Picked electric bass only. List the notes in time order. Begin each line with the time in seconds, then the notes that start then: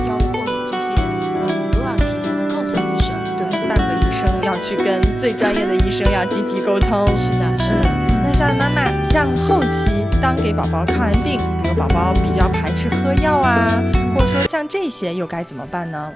7.06 B1
7.32 B1
7.57 B1
7.83 D2
8.09 B1
8.34 B1
8.59 B1
8.85 D2
9.10 E2
9.35 E2
9.61 E2
9.87 G2
10.12 E2
10.38 E2
10.63 E2
10.88 E2
11.39 E2
11.64 E2
11.90 E2
12.16 E2
12.40 E2
12.66 E2
12.92 F#2
13.43 F#2
13.68 F#2
13.93 F#2
14.19 F#2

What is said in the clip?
药物过敏这些，呃，你都要提前的告诉医生。对，半个医生要去跟最专业的医生要积极沟通。是的，是的。那小雨妈妈，像后期当给宝宝看完病，比如宝宝比较排斥喝药啊，或者说像这些又该怎么办呢？